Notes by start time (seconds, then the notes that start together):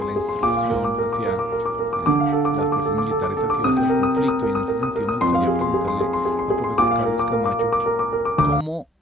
Already playing: F2 G#4 F5
0.00 C6
0.16 G#4
0.29 C6
0.43 A#2 D6
0.57 F5
0.70 A#4
0.84 D6
0.98 A#4
1.13 D6
1.26 A#4
1.39 D6
1.52 A#4
1.66 D6
1.79 A#4
1.93 D6
2.06 D3 D6
2.20 F5
2.32 A4
2.45 D6
2.59 A4
2.72 D6
2.86 A4
2.98 D6
3.11 A4
3.24 D6
3.37 A4
3.50 D6
3.64 C3 D#6
3.77 G5
3.90 A#4
4.03 D#6
4.17 A#4
4.28 D#6
4.43 A#4
4.55 D#6
4.68 A#4
4.83 D#6
4.96 A#4
5.09 D#6
5.21 F2 C6
5.34 F5
5.48 G#4
5.61 C6
5.74 G#4
5.88 C6
6.01 G#4
6.13 C6
6.25 G#4
6.39 C6
6.50 G#4
6.64 C6
6.78 A#2 D6
6.91 F5
7.05 A#4
7.19 D6
7.32 A#4
7.46 D6
7.59 A#4
7.72 D6
7.86 A#4
7.99 D6
8.13 A#4
8.25 D6
8.38 D2 D6
8.52 F5